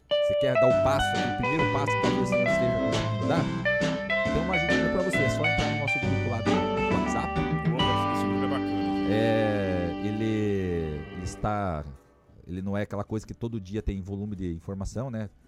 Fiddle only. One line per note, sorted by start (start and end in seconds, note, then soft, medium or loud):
1.00 1.41 D5 medium
1.43 1.57 G4 medium
1.58 1.86 G4 medium
1.89 2.30 G4 medium
2.33 2.46 B4 medium
2.47 3.62 C5 medium
3.67 4.08 A4 medium
4.10 4.51 C5 medium
4.53 4.68 D5 medium
4.70 5.11 A4 medium
5.14 5.41 C5 medium
5.44 5.85 D5 medium
5.88 7.61 D5 medium
7.79 11.35 G4 medium